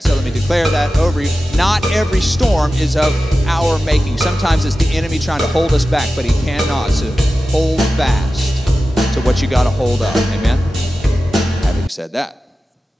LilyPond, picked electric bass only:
\new Staff \with { instrumentName = "Picked electric bass" } { \clef bass \time 4/4 \key e \phrygian \tempo 4 = 101 g,,8 g,,8 g,,8 f,,8 f,,8 f,,8 f,,8 f,,8 | c,8 c,8 c,8 c,8 g,,8 g,,8 g,,8 g,,8 | e,,8 e,,8 e,,8 b,,8 e,,8 e,,8 e,,8 d,8 | c,8 c,8 c,8 c,8 c,8 c,8 c,8 fis,,8 |
g,,8 g,,8 g,,8 f,,8 f,,8 f,,8 f,,8 f,,8 | }